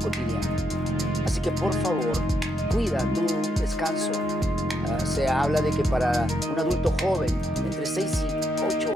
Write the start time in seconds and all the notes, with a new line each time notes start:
Already playing: F1 D#3 G#3 D#4 F4 G#4 C5
0.01 F4, closed hi-hat, shaker
0.13 D#4, finger snap, closed hi-hat, shaker
0.29 D#5, closed hi-hat, shaker
0.42 F1 D#4, shaker
0.58 F4, kick, closed hi-hat, shaker
0.70 F1 C5, closed hi-hat, shaker
0.86 D#4, closed hi-hat, shaker
0.99 C5, shaker
1.15 F4, closed hi-hat, shaker
1.27 D#4, kick, closed hi-hat, shaker
1.44 C5, closed hi-hat, shaker
1.56 D#4, shaker
1.72 G#4, closed hi-hat, shaker
1.85 C5, closed hi-hat, shaker
2.01 D#4, shaker
2.13 F1 C5, kick, shaker
2.29 F4, kick, closed hi-hat, shaker
2.42 D#4, finger snap, closed hi-hat, shaker
2.58 D#5, closed hi-hat, shaker
2.70 F1 D#4, kick, shaker
2.86 F4, closed hi-hat, shaker
2.99 C2 C5, closed hi-hat, shaker
3.15 D#4, closed hi-hat, shaker
3.27 C5, shaker
3.43 F4, closed hi-hat, shaker
3.56 D#4, kick, closed hi-hat, shaker
3.72 C5, closed hi-hat, shaker
3.85 D#4, shaker
4.01 G#4, closed hi-hat, shaker
4.13 C5, closed hi-hat, shaker
4.29 D#4, closed hi-hat, shaker
4.42 F1 C5, kick, shaker
4.58 F4, closed hi-hat, shaker
4.70 D#4, finger snap, closed hi-hat, shaker
4.86 D#5, closed hi-hat, shaker
4.99 F1 D#4, shaker
5.15 F4, kick, closed hi-hat, shaker
5.27 F1 C5, closed hi-hat, shaker
5.43 D#4, closed hi-hat, shaker
5.56 C5, shaker
5.72 F4, closed hi-hat, shaker
5.85 F1 A#3 D#4 G4, kick, closed hi-hat, shaker
6.01 D#5, closed hi-hat, shaker
6.13 D#4, shaker
6.29 A#4, closed hi-hat, shaker
6.42 D#5, closed hi-hat, shaker
6.58 D#4, shaker
6.70 F1 D#5, kick, shaker
6.86 G4, kick, closed hi-hat, shaker
6.99 D#4, finger snap, closed hi-hat, shaker
7.15 G5, closed hi-hat, shaker
7.27 F1 D#4, kick, shaker
7.43 G4, closed hi-hat, shaker
7.56 C2 D#5, closed hi-hat, shaker
7.72 D#4, closed hi-hat, shaker
7.84 D#5, shaker
8.00 G4, closed hi-hat, shaker
8.13 D#4, kick, closed hi-hat, shaker
8.29 D#5, closed hi-hat, shaker
8.42 D#4, shaker
8.57 A#4, closed hi-hat, shaker
8.70 D#5, closed hi-hat, shaker
8.86 D#4, shaker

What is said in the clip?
cotidiana. Así que por favor, cuida tu descanso. Ah, se habla de que para un adulto joven, entre 6 y ocho